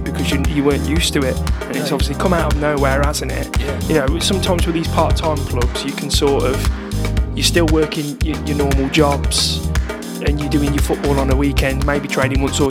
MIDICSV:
0, 0, Header, 1, 4, 480
1, 0, Start_track
1, 0, Tempo, 517241
1, 1857, Time_signature, 4, 2, 24, 8
1, 11748, End_track
2, 0, Start_track
2, 0, Title_t, "Analog polysynth"
2, 0, Program_c, 0, 90
2, 0, Note_on_c, 0, 53, 96
2, 0, Note_on_c, 0, 58, 81
2, 0, Note_on_c, 0, 61, 85
2, 0, Note_on_c, 0, 63, 86
2, 0, Note_on_c, 0, 67, 101
2, 623, Note_off_c, 0, 53, 0
2, 625, Note_off_c, 0, 58, 0
2, 627, Note_off_c, 0, 61, 0
2, 630, Note_off_c, 0, 63, 0
2, 632, Note_off_c, 0, 67, 0
2, 646, Note_on_c, 0, 53, 69
2, 650, Note_on_c, 0, 58, 59
2, 654, Note_on_c, 0, 61, 65
2, 659, Note_on_c, 0, 63, 61
2, 665, Note_on_c, 0, 67, 76
2, 1823, Note_off_c, 0, 53, 0
2, 1825, Note_off_c, 0, 58, 0
2, 1827, Note_off_c, 0, 61, 0
2, 1830, Note_off_c, 0, 63, 0
2, 1833, Note_off_c, 0, 67, 0
2, 1845, Note_on_c, 0, 55, 93
2, 1850, Note_on_c, 0, 58, 85
2, 1855, Note_on_c, 0, 60, 84
2, 1859, Note_on_c, 0, 63, 90
2, 1864, Note_on_c, 0, 67, 97
2, 2543, Note_off_c, 0, 55, 0
2, 2545, Note_off_c, 0, 58, 0
2, 2548, Note_off_c, 0, 60, 0
2, 2549, Note_off_c, 0, 63, 0
2, 2552, Note_off_c, 0, 67, 0
2, 2567, Note_on_c, 0, 55, 65
2, 2572, Note_on_c, 0, 58, 64
2, 2578, Note_on_c, 0, 60, 62
2, 2581, Note_on_c, 0, 63, 66
2, 2585, Note_on_c, 0, 67, 76
2, 3508, Note_off_c, 0, 55, 0
2, 3511, Note_off_c, 0, 58, 0
2, 3514, Note_off_c, 0, 60, 0
2, 3515, Note_off_c, 0, 63, 0
2, 3517, Note_off_c, 0, 67, 0
2, 3531, Note_on_c, 0, 55, 76
2, 3533, Note_on_c, 0, 58, 70
2, 3536, Note_on_c, 0, 60, 70
2, 3540, Note_on_c, 0, 63, 69
2, 3542, Note_on_c, 0, 70, 83
2, 3746, Note_off_c, 0, 55, 0
2, 3747, Note_off_c, 0, 58, 0
2, 3748, Note_off_c, 0, 60, 0
2, 3750, Note_off_c, 0, 63, 0
2, 3751, Note_off_c, 0, 70, 0
2, 3767, Note_on_c, 0, 53, 89
2, 3770, Note_on_c, 0, 56, 85
2, 3776, Note_on_c, 0, 60, 89
2, 3781, Note_on_c, 0, 63, 85
2, 3786, Note_on_c, 0, 67, 103
2, 4463, Note_off_c, 0, 53, 0
2, 4465, Note_off_c, 0, 56, 0
2, 4468, Note_off_c, 0, 60, 0
2, 4471, Note_off_c, 0, 63, 0
2, 4473, Note_off_c, 0, 67, 0
2, 4488, Note_on_c, 0, 53, 71
2, 4494, Note_on_c, 0, 56, 61
2, 4499, Note_on_c, 0, 60, 60
2, 4503, Note_on_c, 0, 63, 64
2, 4507, Note_on_c, 0, 67, 74
2, 5664, Note_off_c, 0, 53, 0
2, 5667, Note_off_c, 0, 56, 0
2, 5670, Note_off_c, 0, 60, 0
2, 5671, Note_off_c, 0, 63, 0
2, 5674, Note_off_c, 0, 67, 0
2, 5689, Note_on_c, 0, 56, 95
2, 5694, Note_on_c, 0, 58, 85
2, 5699, Note_on_c, 0, 60, 84
2, 5702, Note_on_c, 0, 63, 82
2, 5707, Note_on_c, 0, 67, 104
2, 6385, Note_off_c, 0, 56, 0
2, 6387, Note_off_c, 0, 58, 0
2, 6389, Note_off_c, 0, 60, 0
2, 6391, Note_off_c, 0, 63, 0
2, 6394, Note_off_c, 0, 67, 0
2, 6410, Note_on_c, 0, 56, 67
2, 6414, Note_on_c, 0, 58, 66
2, 6419, Note_on_c, 0, 60, 65
2, 6423, Note_on_c, 0, 63, 61
2, 6428, Note_on_c, 0, 67, 71
2, 7359, Note_off_c, 0, 56, 0
2, 7361, Note_off_c, 0, 58, 0
2, 7364, Note_off_c, 0, 60, 0
2, 7366, Note_off_c, 0, 63, 0
2, 7368, Note_off_c, 0, 67, 0
2, 7608, Note_on_c, 0, 53, 90
2, 7613, Note_on_c, 0, 58, 82
2, 7617, Note_on_c, 0, 61, 88
2, 7623, Note_on_c, 0, 63, 83
2, 7628, Note_on_c, 0, 67, 107
2, 8304, Note_off_c, 0, 53, 0
2, 8307, Note_off_c, 0, 58, 0
2, 8309, Note_off_c, 0, 61, 0
2, 8311, Note_off_c, 0, 63, 0
2, 8314, Note_off_c, 0, 67, 0
2, 8328, Note_on_c, 0, 53, 68
2, 8333, Note_on_c, 0, 58, 59
2, 8338, Note_on_c, 0, 61, 61
2, 8343, Note_on_c, 0, 63, 64
2, 8348, Note_on_c, 0, 67, 73
2, 9504, Note_off_c, 0, 53, 0
2, 9507, Note_off_c, 0, 58, 0
2, 9509, Note_off_c, 0, 61, 0
2, 9512, Note_off_c, 0, 63, 0
2, 9514, Note_off_c, 0, 67, 0
2, 9522, Note_on_c, 0, 55, 97
2, 9527, Note_on_c, 0, 58, 87
2, 9533, Note_on_c, 0, 60, 87
2, 9538, Note_on_c, 0, 63, 87
2, 9543, Note_on_c, 0, 67, 110
2, 10221, Note_off_c, 0, 55, 0
2, 10224, Note_off_c, 0, 58, 0
2, 10227, Note_off_c, 0, 60, 0
2, 10229, Note_off_c, 0, 63, 0
2, 10231, Note_off_c, 0, 67, 0
2, 10247, Note_on_c, 0, 55, 72
2, 10249, Note_on_c, 0, 58, 64
2, 10256, Note_on_c, 0, 60, 61
2, 10259, Note_on_c, 0, 63, 65
2, 10265, Note_on_c, 0, 67, 76
2, 11188, Note_off_c, 0, 55, 0
2, 11190, Note_off_c, 0, 58, 0
2, 11193, Note_off_c, 0, 60, 0
2, 11194, Note_off_c, 0, 63, 0
2, 11197, Note_off_c, 0, 67, 0
2, 11210, Note_on_c, 0, 55, 77
2, 11212, Note_on_c, 0, 58, 72
2, 11216, Note_on_c, 0, 60, 71
2, 11218, Note_on_c, 0, 63, 71
2, 11218, Note_on_c, 0, 70, 84
2, 11425, Note_off_c, 0, 55, 0
2, 11426, Note_off_c, 0, 58, 0
2, 11428, Note_off_c, 0, 60, 0
2, 11429, Note_off_c, 0, 63, 0
2, 11429, Note_off_c, 0, 70, 0
2, 11446, Note_on_c, 0, 53, 95
2, 11450, Note_on_c, 0, 56, 87
2, 11456, Note_on_c, 0, 60, 88
2, 11461, Note_on_c, 0, 63, 87
2, 11465, Note_on_c, 0, 67, 101
2, 11748, Note_off_c, 0, 53, 0
2, 11748, Note_off_c, 0, 56, 0
2, 11748, Note_off_c, 0, 60, 0
2, 11748, Note_off_c, 0, 63, 0
2, 11748, Note_off_c, 0, 67, 0
2, 11748, End_track
3, 0, Start_track
3, 0, Title_t, "Fingered electric bass"
3, 0, Program_c, 1, 33
3, 0, Note_on_c, 1, 39, 94
3, 253, Note_off_c, 1, 39, 0
3, 298, Note_on_c, 1, 39, 85
3, 389, Note_off_c, 1, 39, 0
3, 656, Note_on_c, 1, 39, 76
3, 1213, Note_off_c, 1, 39, 0
3, 1258, Note_on_c, 1, 39, 75
3, 1349, Note_off_c, 1, 39, 0
3, 1857, Note_on_c, 1, 36, 90
3, 2174, Note_off_c, 1, 36, 0
3, 2221, Note_on_c, 1, 36, 84
3, 2310, Note_off_c, 1, 36, 0
3, 2576, Note_on_c, 1, 36, 69
3, 3059, Note_off_c, 1, 36, 0
3, 3059, Note_on_c, 1, 34, 93
3, 3151, Note_off_c, 1, 34, 0
3, 3421, Note_on_c, 1, 41, 85
3, 3539, Note_on_c, 1, 34, 75
3, 3553, Note_off_c, 1, 41, 0
3, 3631, Note_off_c, 1, 34, 0
3, 3783, Note_on_c, 1, 29, 90
3, 4096, Note_off_c, 1, 29, 0
3, 4137, Note_on_c, 1, 29, 86
3, 4229, Note_off_c, 1, 29, 0
3, 4498, Note_on_c, 1, 29, 72
3, 5054, Note_off_c, 1, 29, 0
3, 5100, Note_on_c, 1, 29, 73
3, 5190, Note_off_c, 1, 29, 0
3, 5696, Note_on_c, 1, 32, 96
3, 6013, Note_off_c, 1, 32, 0
3, 6063, Note_on_c, 1, 32, 87
3, 6152, Note_off_c, 1, 32, 0
3, 6421, Note_on_c, 1, 32, 74
3, 6975, Note_off_c, 1, 32, 0
3, 7019, Note_on_c, 1, 32, 77
3, 7110, Note_off_c, 1, 32, 0
3, 7623, Note_on_c, 1, 39, 89
3, 7937, Note_off_c, 1, 39, 0
3, 7978, Note_on_c, 1, 39, 87
3, 8069, Note_off_c, 1, 39, 0
3, 8335, Note_on_c, 1, 39, 78
3, 8892, Note_off_c, 1, 39, 0
3, 8939, Note_on_c, 1, 39, 81
3, 9029, Note_off_c, 1, 39, 0
3, 9532, Note_on_c, 1, 36, 93
3, 9851, Note_off_c, 1, 36, 0
3, 9895, Note_on_c, 1, 36, 90
3, 9988, Note_off_c, 1, 36, 0
3, 10254, Note_on_c, 1, 36, 74
3, 10812, Note_off_c, 1, 36, 0
3, 10857, Note_on_c, 1, 36, 78
3, 10949, Note_off_c, 1, 36, 0
3, 11462, Note_on_c, 1, 29, 92
3, 11748, Note_off_c, 1, 29, 0
3, 11748, End_track
4, 0, Start_track
4, 0, Title_t, "Drums"
4, 57, Note_on_c, 9, 42, 50
4, 150, Note_off_c, 9, 42, 0
4, 175, Note_on_c, 9, 46, 100
4, 268, Note_off_c, 9, 46, 0
4, 295, Note_on_c, 9, 56, 81
4, 302, Note_on_c, 9, 42, 61
4, 387, Note_off_c, 9, 56, 0
4, 395, Note_off_c, 9, 42, 0
4, 416, Note_on_c, 9, 36, 115
4, 418, Note_on_c, 9, 39, 107
4, 420, Note_on_c, 9, 42, 79
4, 509, Note_off_c, 9, 36, 0
4, 511, Note_off_c, 9, 39, 0
4, 513, Note_off_c, 9, 42, 0
4, 657, Note_on_c, 9, 46, 91
4, 750, Note_off_c, 9, 46, 0
4, 782, Note_on_c, 9, 42, 55
4, 874, Note_off_c, 9, 42, 0
4, 893, Note_on_c, 9, 36, 107
4, 896, Note_on_c, 9, 56, 59
4, 898, Note_on_c, 9, 42, 71
4, 986, Note_off_c, 9, 36, 0
4, 989, Note_off_c, 9, 56, 0
4, 991, Note_off_c, 9, 42, 0
4, 1130, Note_on_c, 9, 46, 86
4, 1222, Note_off_c, 9, 46, 0
4, 1266, Note_on_c, 9, 42, 58
4, 1359, Note_off_c, 9, 42, 0
4, 1371, Note_on_c, 9, 39, 112
4, 1371, Note_on_c, 9, 42, 76
4, 1379, Note_on_c, 9, 36, 104
4, 1464, Note_off_c, 9, 39, 0
4, 1464, Note_off_c, 9, 42, 0
4, 1472, Note_off_c, 9, 36, 0
4, 1496, Note_on_c, 9, 56, 82
4, 1502, Note_on_c, 9, 42, 52
4, 1589, Note_off_c, 9, 56, 0
4, 1595, Note_off_c, 9, 42, 0
4, 1611, Note_on_c, 9, 46, 113
4, 1703, Note_off_c, 9, 46, 0
4, 1733, Note_on_c, 9, 42, 64
4, 1826, Note_off_c, 9, 42, 0
4, 1850, Note_on_c, 9, 42, 74
4, 1857, Note_on_c, 9, 36, 121
4, 1943, Note_off_c, 9, 42, 0
4, 1950, Note_off_c, 9, 36, 0
4, 1981, Note_on_c, 9, 42, 51
4, 2074, Note_off_c, 9, 42, 0
4, 2093, Note_on_c, 9, 46, 89
4, 2186, Note_off_c, 9, 46, 0
4, 2214, Note_on_c, 9, 56, 89
4, 2223, Note_on_c, 9, 42, 61
4, 2307, Note_off_c, 9, 56, 0
4, 2316, Note_off_c, 9, 42, 0
4, 2329, Note_on_c, 9, 42, 82
4, 2332, Note_on_c, 9, 39, 111
4, 2334, Note_on_c, 9, 36, 118
4, 2422, Note_off_c, 9, 42, 0
4, 2425, Note_off_c, 9, 39, 0
4, 2427, Note_off_c, 9, 36, 0
4, 2574, Note_on_c, 9, 46, 97
4, 2667, Note_off_c, 9, 46, 0
4, 2701, Note_on_c, 9, 42, 57
4, 2794, Note_off_c, 9, 42, 0
4, 2816, Note_on_c, 9, 42, 79
4, 2817, Note_on_c, 9, 36, 100
4, 2819, Note_on_c, 9, 56, 64
4, 2908, Note_off_c, 9, 42, 0
4, 2910, Note_off_c, 9, 36, 0
4, 2912, Note_off_c, 9, 56, 0
4, 2938, Note_on_c, 9, 42, 49
4, 3031, Note_off_c, 9, 42, 0
4, 3057, Note_on_c, 9, 46, 91
4, 3150, Note_off_c, 9, 46, 0
4, 3183, Note_on_c, 9, 42, 62
4, 3276, Note_off_c, 9, 42, 0
4, 3288, Note_on_c, 9, 39, 111
4, 3301, Note_on_c, 9, 36, 106
4, 3303, Note_on_c, 9, 46, 63
4, 3381, Note_off_c, 9, 39, 0
4, 3393, Note_off_c, 9, 36, 0
4, 3396, Note_off_c, 9, 46, 0
4, 3415, Note_on_c, 9, 42, 47
4, 3417, Note_on_c, 9, 56, 82
4, 3508, Note_off_c, 9, 42, 0
4, 3510, Note_off_c, 9, 56, 0
4, 3535, Note_on_c, 9, 46, 111
4, 3628, Note_off_c, 9, 46, 0
4, 3659, Note_on_c, 9, 42, 61
4, 3751, Note_off_c, 9, 42, 0
4, 3783, Note_on_c, 9, 36, 112
4, 3787, Note_on_c, 9, 42, 82
4, 3876, Note_off_c, 9, 36, 0
4, 3880, Note_off_c, 9, 42, 0
4, 3903, Note_on_c, 9, 42, 45
4, 3906, Note_on_c, 9, 37, 73
4, 3996, Note_off_c, 9, 42, 0
4, 3999, Note_off_c, 9, 37, 0
4, 4017, Note_on_c, 9, 46, 101
4, 4109, Note_off_c, 9, 46, 0
4, 4140, Note_on_c, 9, 56, 89
4, 4141, Note_on_c, 9, 42, 61
4, 4233, Note_off_c, 9, 56, 0
4, 4234, Note_off_c, 9, 42, 0
4, 4259, Note_on_c, 9, 42, 85
4, 4262, Note_on_c, 9, 39, 98
4, 4266, Note_on_c, 9, 36, 110
4, 4352, Note_off_c, 9, 42, 0
4, 4354, Note_off_c, 9, 39, 0
4, 4359, Note_off_c, 9, 36, 0
4, 4504, Note_on_c, 9, 46, 100
4, 4596, Note_off_c, 9, 46, 0
4, 4623, Note_on_c, 9, 42, 64
4, 4626, Note_on_c, 9, 37, 70
4, 4716, Note_off_c, 9, 42, 0
4, 4719, Note_off_c, 9, 37, 0
4, 4732, Note_on_c, 9, 56, 66
4, 4739, Note_on_c, 9, 36, 104
4, 4741, Note_on_c, 9, 42, 81
4, 4824, Note_off_c, 9, 56, 0
4, 4831, Note_off_c, 9, 36, 0
4, 4834, Note_off_c, 9, 42, 0
4, 4859, Note_on_c, 9, 37, 73
4, 4952, Note_off_c, 9, 37, 0
4, 4980, Note_on_c, 9, 46, 99
4, 5072, Note_off_c, 9, 46, 0
4, 5105, Note_on_c, 9, 42, 55
4, 5198, Note_off_c, 9, 42, 0
4, 5217, Note_on_c, 9, 39, 94
4, 5221, Note_on_c, 9, 36, 103
4, 5222, Note_on_c, 9, 42, 74
4, 5310, Note_off_c, 9, 39, 0
4, 5314, Note_off_c, 9, 36, 0
4, 5315, Note_off_c, 9, 42, 0
4, 5338, Note_on_c, 9, 56, 81
4, 5345, Note_on_c, 9, 42, 42
4, 5431, Note_off_c, 9, 56, 0
4, 5438, Note_off_c, 9, 42, 0
4, 5460, Note_on_c, 9, 46, 95
4, 5552, Note_off_c, 9, 46, 0
4, 5580, Note_on_c, 9, 42, 54
4, 5673, Note_off_c, 9, 42, 0
4, 5695, Note_on_c, 9, 36, 101
4, 5702, Note_on_c, 9, 42, 74
4, 5788, Note_off_c, 9, 36, 0
4, 5795, Note_off_c, 9, 42, 0
4, 5820, Note_on_c, 9, 42, 44
4, 5822, Note_on_c, 9, 37, 78
4, 5913, Note_off_c, 9, 42, 0
4, 5914, Note_off_c, 9, 37, 0
4, 5939, Note_on_c, 9, 46, 101
4, 6032, Note_off_c, 9, 46, 0
4, 6065, Note_on_c, 9, 56, 86
4, 6068, Note_on_c, 9, 42, 65
4, 6158, Note_off_c, 9, 56, 0
4, 6160, Note_off_c, 9, 42, 0
4, 6175, Note_on_c, 9, 39, 109
4, 6175, Note_on_c, 9, 42, 74
4, 6181, Note_on_c, 9, 36, 99
4, 6267, Note_off_c, 9, 39, 0
4, 6268, Note_off_c, 9, 42, 0
4, 6274, Note_off_c, 9, 36, 0
4, 6417, Note_on_c, 9, 46, 101
4, 6510, Note_off_c, 9, 46, 0
4, 6540, Note_on_c, 9, 37, 64
4, 6541, Note_on_c, 9, 42, 57
4, 6633, Note_off_c, 9, 37, 0
4, 6634, Note_off_c, 9, 42, 0
4, 6653, Note_on_c, 9, 42, 80
4, 6656, Note_on_c, 9, 36, 95
4, 6658, Note_on_c, 9, 56, 52
4, 6746, Note_off_c, 9, 42, 0
4, 6748, Note_off_c, 9, 36, 0
4, 6751, Note_off_c, 9, 56, 0
4, 6901, Note_on_c, 9, 46, 83
4, 6994, Note_off_c, 9, 46, 0
4, 7017, Note_on_c, 9, 42, 61
4, 7110, Note_off_c, 9, 42, 0
4, 7133, Note_on_c, 9, 42, 78
4, 7134, Note_on_c, 9, 39, 92
4, 7144, Note_on_c, 9, 36, 94
4, 7225, Note_off_c, 9, 42, 0
4, 7227, Note_off_c, 9, 39, 0
4, 7237, Note_off_c, 9, 36, 0
4, 7258, Note_on_c, 9, 42, 43
4, 7261, Note_on_c, 9, 56, 86
4, 7351, Note_off_c, 9, 42, 0
4, 7353, Note_off_c, 9, 56, 0
4, 7375, Note_on_c, 9, 46, 107
4, 7467, Note_off_c, 9, 46, 0
4, 7498, Note_on_c, 9, 42, 59
4, 7591, Note_off_c, 9, 42, 0
4, 7616, Note_on_c, 9, 42, 89
4, 7622, Note_on_c, 9, 36, 104
4, 7709, Note_off_c, 9, 42, 0
4, 7714, Note_off_c, 9, 36, 0
4, 7737, Note_on_c, 9, 42, 49
4, 7738, Note_on_c, 9, 37, 67
4, 7830, Note_off_c, 9, 42, 0
4, 7831, Note_off_c, 9, 37, 0
4, 7861, Note_on_c, 9, 46, 92
4, 7954, Note_off_c, 9, 46, 0
4, 7976, Note_on_c, 9, 56, 82
4, 7985, Note_on_c, 9, 42, 62
4, 8068, Note_off_c, 9, 56, 0
4, 8078, Note_off_c, 9, 42, 0
4, 8091, Note_on_c, 9, 39, 105
4, 8094, Note_on_c, 9, 42, 85
4, 8101, Note_on_c, 9, 36, 103
4, 8184, Note_off_c, 9, 39, 0
4, 8186, Note_off_c, 9, 42, 0
4, 8194, Note_off_c, 9, 36, 0
4, 8336, Note_on_c, 9, 46, 92
4, 8429, Note_off_c, 9, 46, 0
4, 8452, Note_on_c, 9, 42, 58
4, 8466, Note_on_c, 9, 37, 64
4, 8545, Note_off_c, 9, 42, 0
4, 8558, Note_off_c, 9, 37, 0
4, 8577, Note_on_c, 9, 36, 102
4, 8580, Note_on_c, 9, 42, 88
4, 8586, Note_on_c, 9, 56, 63
4, 8670, Note_off_c, 9, 36, 0
4, 8672, Note_off_c, 9, 42, 0
4, 8678, Note_off_c, 9, 56, 0
4, 8704, Note_on_c, 9, 37, 72
4, 8797, Note_off_c, 9, 37, 0
4, 8816, Note_on_c, 9, 46, 86
4, 8909, Note_off_c, 9, 46, 0
4, 8940, Note_on_c, 9, 42, 59
4, 9032, Note_off_c, 9, 42, 0
4, 9054, Note_on_c, 9, 42, 83
4, 9057, Note_on_c, 9, 39, 101
4, 9060, Note_on_c, 9, 36, 112
4, 9147, Note_off_c, 9, 42, 0
4, 9150, Note_off_c, 9, 39, 0
4, 9152, Note_off_c, 9, 36, 0
4, 9180, Note_on_c, 9, 42, 51
4, 9181, Note_on_c, 9, 56, 89
4, 9273, Note_off_c, 9, 42, 0
4, 9274, Note_off_c, 9, 56, 0
4, 9301, Note_on_c, 9, 46, 90
4, 9394, Note_off_c, 9, 46, 0
4, 9419, Note_on_c, 9, 42, 63
4, 9511, Note_off_c, 9, 42, 0
4, 9532, Note_on_c, 9, 36, 117
4, 9542, Note_on_c, 9, 42, 90
4, 9624, Note_off_c, 9, 36, 0
4, 9634, Note_off_c, 9, 42, 0
4, 9658, Note_on_c, 9, 42, 47
4, 9659, Note_on_c, 9, 37, 64
4, 9751, Note_off_c, 9, 42, 0
4, 9752, Note_off_c, 9, 37, 0
4, 9771, Note_on_c, 9, 46, 92
4, 9864, Note_off_c, 9, 46, 0
4, 9896, Note_on_c, 9, 42, 62
4, 9903, Note_on_c, 9, 56, 76
4, 9988, Note_off_c, 9, 42, 0
4, 9995, Note_off_c, 9, 56, 0
4, 10008, Note_on_c, 9, 42, 93
4, 10010, Note_on_c, 9, 39, 112
4, 10017, Note_on_c, 9, 36, 106
4, 10100, Note_off_c, 9, 42, 0
4, 10103, Note_off_c, 9, 39, 0
4, 10110, Note_off_c, 9, 36, 0
4, 10148, Note_on_c, 9, 42, 51
4, 10240, Note_off_c, 9, 42, 0
4, 10248, Note_on_c, 9, 39, 37
4, 10261, Note_on_c, 9, 46, 89
4, 10341, Note_off_c, 9, 39, 0
4, 10354, Note_off_c, 9, 46, 0
4, 10372, Note_on_c, 9, 42, 69
4, 10381, Note_on_c, 9, 37, 57
4, 10465, Note_off_c, 9, 42, 0
4, 10474, Note_off_c, 9, 37, 0
4, 10494, Note_on_c, 9, 42, 79
4, 10499, Note_on_c, 9, 56, 58
4, 10503, Note_on_c, 9, 36, 95
4, 10587, Note_off_c, 9, 42, 0
4, 10592, Note_off_c, 9, 56, 0
4, 10596, Note_off_c, 9, 36, 0
4, 10615, Note_on_c, 9, 42, 49
4, 10708, Note_off_c, 9, 42, 0
4, 10736, Note_on_c, 9, 36, 60
4, 10740, Note_on_c, 9, 37, 48
4, 10743, Note_on_c, 9, 46, 85
4, 10828, Note_off_c, 9, 36, 0
4, 10833, Note_off_c, 9, 37, 0
4, 10836, Note_off_c, 9, 46, 0
4, 10856, Note_on_c, 9, 42, 66
4, 10949, Note_off_c, 9, 42, 0
4, 10970, Note_on_c, 9, 39, 110
4, 10971, Note_on_c, 9, 36, 112
4, 10973, Note_on_c, 9, 46, 73
4, 10973, Note_on_c, 9, 48, 54
4, 11063, Note_off_c, 9, 39, 0
4, 11064, Note_off_c, 9, 36, 0
4, 11065, Note_off_c, 9, 48, 0
4, 11066, Note_off_c, 9, 46, 0
4, 11089, Note_on_c, 9, 56, 79
4, 11094, Note_on_c, 9, 48, 62
4, 11098, Note_on_c, 9, 42, 47
4, 11182, Note_off_c, 9, 56, 0
4, 11186, Note_off_c, 9, 48, 0
4, 11190, Note_off_c, 9, 42, 0
4, 11223, Note_on_c, 9, 46, 99
4, 11316, Note_off_c, 9, 46, 0
4, 11338, Note_on_c, 9, 42, 66
4, 11346, Note_on_c, 9, 45, 84
4, 11431, Note_off_c, 9, 42, 0
4, 11438, Note_off_c, 9, 45, 0
4, 11461, Note_on_c, 9, 36, 102
4, 11466, Note_on_c, 9, 42, 79
4, 11554, Note_off_c, 9, 36, 0
4, 11558, Note_off_c, 9, 42, 0
4, 11575, Note_on_c, 9, 42, 57
4, 11577, Note_on_c, 9, 37, 75
4, 11667, Note_off_c, 9, 42, 0
4, 11670, Note_off_c, 9, 37, 0
4, 11695, Note_on_c, 9, 46, 97
4, 11748, Note_off_c, 9, 46, 0
4, 11748, End_track
0, 0, End_of_file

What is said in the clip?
because you you weren't used to it, and it's obviously come out of nowhere, hasn't it? Yeah. You know, sometimes with these part time clubs, you can sort of you're still working your, your normal jobs, and you're doing your football on a weekend, maybe training once or